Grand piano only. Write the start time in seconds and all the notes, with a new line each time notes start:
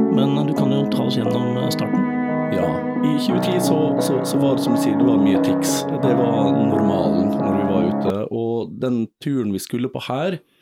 Already playing: C#3 C#4 F#4 A4
0.22 C#4
0.56 G#2
0.92 B3
1.26 D#4 B4
1.60 D#3
1.93 B3
2.28 D#3
2.62 D#4 B4
2.96 B3
3.29 B1
3.64 C#4
3.97 D#4 B4
4.33 F#2
4.66 C#4
5.00 F#2
5.34 D#4 B4
5.68 C#4
6.03 C#2
6.37 C#4
6.71 E4 G#4
7.04 G#2
7.39 C#4
7.73 G#2
8.06 E4